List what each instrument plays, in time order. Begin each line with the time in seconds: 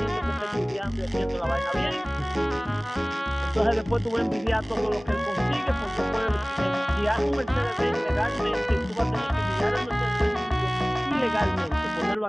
Already playing: upright bass G#1, nylon-string guitar B3 D#4 G#4
0.08 cor anglais F#4, short guiro
0.21 upright bass D#2, cor anglais C#4, high conga, low conga, long guiro
0.38 cor anglais G#3
0.53 upright bass B1, nylon-string guitar B3 D#4 G#4, high conga, low conga, short guiro
0.68 short guiro
0.83 upright bass F#1, high conga, low conga, long guiro
1.13 nylon-string guitar C#4 F#4 A#4, high conga, short guiro
1.29 short guiro
1.43 upright bass C#2, cor anglais C#5, high conga, low conga, long guiro
1.74 upright bass A#1, nylon-string guitar C#4 F#4 C#5, cor anglais G#4, high conga, low conga, short guiro
1.90 cor anglais F#4, short guiro
2.05 upright bass C#2, cor anglais C#4, high conga, long guiro
2.20 cor anglais F#4
2.35 nylon-string guitar C#4 E4 G#4, cor anglais C#4, high conga, short guiro
2.50 cor anglais B3, short guiro
2.65 upright bass G#1, cor anglais G#3, high conga, low conga, long guiro
2.82 cor anglais B3
2.95 upright bass E2, nylon-string guitar C#4 E4 G#4, cor anglais C#4, high conga, short guiro
3.11 short guiro
3.25 upright bass C#2, high conga, long guiro
3.55 nylon-string guitar C#4 E4 G#4, high conga, short guiro
3.71 short guiro
3.86 upright bass G#1, high conga, long guiro
4.16 upright bass E2, nylon-string guitar C#4 E4 F#4, low conga, short guiro
4.31 low conga, short guiro
4.47 upright bass G#1, bombo low, bombo rim, high conga, long guiro
4.76 nylon-string guitar B3 D#4 G#4, bombo rim, high conga, short guiro
4.92 bombo rim, short guiro
5.06 upright bass D#2, cor anglais C#5, bombo low, bombo rim, high conga, low conga, long guiro
5.37 upright bass B1, nylon-string guitar B3 D#4 F#4, cor anglais G#4, bombo rim, high conga, low conga, short guiro
5.53 cor anglais F#4, bombo rim, short guiro
5.67 upright bass F#1, cor anglais C#4, bombo low, bombo rim, high conga, low conga, long guiro
5.85 cor anglais F#4
5.97 nylon-string guitar C#4 F#4 A#4, cor anglais C#4, bombo rim, high conga, short guiro
6.13 cor anglais C#4, bombo rim, short guiro
6.28 upright bass C#2, cor anglais G#3, bombo low, bombo rim, high conga, low conga, long guiro
6.43 cor anglais C#4
6.57 upright bass A#1, cor anglais C#4, nylon-string guitar C#4 F#4 C#5, bombo rim, high conga, low conga, short guiro
6.73 bombo rim, short guiro
6.88 upright bass C#2, bombo low, bombo rim, high conga, low conga, long guiro
7.18 nylon-string guitar C#4 E4 G#4, bombo rim, high conga, short guiro
7.33 bombo rim, short guiro
7.48 upright bass G#1, cor anglais C#4, bombo low, bombo rim, high conga, low conga, long guiro
7.64 cor anglais F#4
7.78 upright bass E2, nylon-string guitar C#4 E4 G#4, cor anglais G#4, bombo rim, high conga, low conga, short guiro
7.93 cor anglais B4, bombo rim, short guiro
8.08 upright bass G#1, bombo low, bombo rim, high conga, low conga, long guiro
8.24 cor anglais C#5
8.39 nylon-string guitar B3 D#4 G#4, cor anglais D#5, bombo rim, high conga, short guiro
8.53 cor anglais B4, bombo rim, short guiro
8.68 upright bass D#2, bombo low, bombo rim, high conga, low conga, long guiro
8.84 high conga
8.98 upright bass B1, nylon-string guitar B3 D#4 B4, bombo low, bombo rim, short guiro
9.14 cor anglais C#4, bombo rim, low conga, short guiro
9.30 upright bass G#1, cor anglais D#4, bombo low, bombo rim, long guiro
9.44 high conga
9.59 nylon-string guitar B3 D#4 G#4, cor anglais G#4, bombo rim, high conga, short guiro
9.75 cor anglais F#4, bombo rim, short guiro
9.90 upright bass B1, cor anglais G#4, bombo rim, low conga, long guiro
10.19 upright bass D#2, nylon-string guitar B3 D#4 G#4, bombo low, bombo rim, high conga, short guiro
10.35 cor anglais F#4, bombo rim, short guiro
10.51 upright bass B1, cor anglais F#4, bombo low, bombo rim, long guiro
10.65 high conga
10.80 nylon-string guitar B3 D#4 F#4, bombo rim, high conga, short guiro
10.96 bombo rim, short guiro
11.11 upright bass D#2, cor anglais D#4, bombo rim, low conga, long guiro
11.41 upright bass F#2, nylon-string guitar B3 D#4 F#4, bombo low, bombo rim, high conga, low conga, short guiro
11.56 cor anglais C#4, bombo rim, short guiro
11.72 upright bass D#2, cor anglais D#4, bombo low, bombo rim, long guiro
11.86 high conga
12.01 nylon-string guitar A#3 D#4 G4, cor anglais G#4, bombo rim, high conga, short guiro